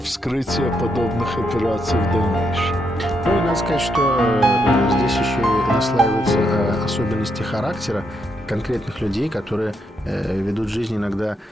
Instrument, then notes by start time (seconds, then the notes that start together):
grand piano
0.47 F1 F2 F5
0.72 G#5
0.97 F5
1.20 C6
1.43 G#4
1.65 F5
1.87 F1 F2 F5
2.11 A5
2.34 F5
2.57 D#6
2.80 A4
3.03 F5
3.25 A#1 A#2 F5
3.49 A#5
3.72 F5
3.95 C#6
4.18 B2 F5
4.42 G#5
4.66 C2 C3 F5
4.91 G#5
5.16 F5
5.43 C6
5.70 C3 E5
5.99 G5
6.26 F2 C3 G#3 C4 F4 G#4